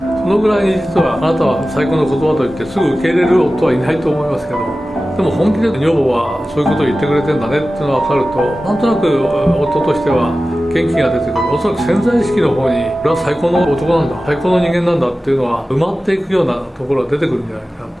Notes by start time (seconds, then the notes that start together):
Already playing: C2 C4 E5
0.07 E4
0.53 C5
0.97 G5
1.12 C4
1.42 G2 E5
1.72 C4
1.87 E4
2.31 C5
2.78 G5
2.93 C4
3.23 B1 F#5
3.52 D4
3.67 F#4
4.11 D5
4.53 B5
4.67 D4
4.96 F#2 F#5
5.24 D4
5.38 F#4
5.81 D5
6.25 B5
6.38 D4
6.66 G2 G5
6.95 D4
7.10 G4
7.52 D5
7.96 A#5
8.11 D4
8.38 D3 G5
8.68 D4
8.82 G4
9.23 D5
9.66 A#5
9.80 D4
10.09 E2 G#5
10.52 G#4
10.93 E5
11.36 B5
11.77 B2 G#5
12.20 G#4
12.63 E5
13.08 B5
13.55 C2 G5
14.03 G4
14.51 E5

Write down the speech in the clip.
そのぐらいに実はあなたは最高の言葉と言ってすぐ受け入れる夫はいないと思いますけどでも本気で女房はそういうことを言ってくれてんだねっていうのが分かるとなんとなく夫としては元気が出てくる。おそらく潜在意識の方に俺は最高の男なんだ。最高の人間なんだっていうのは埋まっていくようなところが出てくるんじゃないかな。